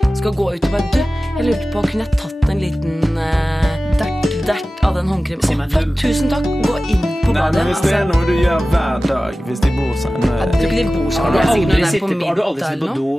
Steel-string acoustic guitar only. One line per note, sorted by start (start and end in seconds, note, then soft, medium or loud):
0.00 0.29 G4 medium
0.62 0.78 E4 medium
0.79 0.92 G4 loud
0.93 1.51 E4 loud
1.52 2.98 D4 medium
3.63 4.00 D4 medium
4.03 4.23 F#4 medium
4.23 4.42 A4 medium
4.43 4.63 F#4 medium
4.63 4.91 E4 medium
6.03 6.44 D4 medium
6.44 6.63 F#4 medium
6.63 6.83 A4 medium
6.83 7.02 F#4 medium
7.03 7.31 E4 medium
7.53 8.09 G4 medium
8.13 8.59 B4 loud
8.59 8.87 A4 medium
9.63 10.49 A4 loud
10.53 11.97 E4 medium